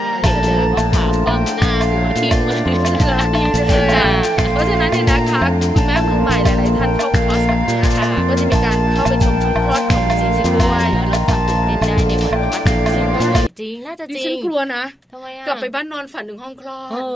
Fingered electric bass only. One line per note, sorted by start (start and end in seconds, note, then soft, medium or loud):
0.24 0.72 A#1 loud
0.77 1.23 A#1 loud
1.27 1.43 A#1 medium
1.62 2.10 A#1 loud
2.16 2.61 A#2 medium
2.66 2.95 F2 medium
3.00 3.48 A#1 loud
3.54 3.99 A#1 loud
4.04 4.20 A#1 medium
4.38 4.86 A#1 loud
4.92 5.37 A#2 medium
5.41 5.70 F2 medium
5.76 6.24 A#1 loud
6.29 6.75 A#1 loud
6.79 6.95 A#1 medium
7.13 7.62 A#1 loud
7.68 8.13 A#2 medium
8.17 8.46 F2 medium
8.52 9.00 A#1 loud
9.06 9.51 A#1 loud
9.55 9.71 A#1 medium
9.90 10.38 A#1 medium
10.44 10.89 F2 medium
10.93 11.22 A#1 loud
11.28 11.76 A#1 loud
11.81 12.27 A#1 loud
12.31 12.47 A#1 medium
12.65 13.14 A#1 loud
13.20 13.47 A#2 medium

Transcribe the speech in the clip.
เห็นเลยว่าขาคว่ำหน้าหัวทิ่มแต่ละดีจังเลยอ่ะเพราะฉะนั้นเนี่ยนะคะคุณแม่มือใหม่หลาย ๆ ท่านเข้าคอร์สแบบนี้ก็จะมีการเข้าไปชมห้องคลอดของจริงกันด้วยเนาะลดความตื่นเต้นได้ในวันคลอดจริง ๆ ด้วย จริงน่าจะจริงฉันกลัวนะทำไมอะกลับไปบ้านนอนฝันถึงห้องคลอด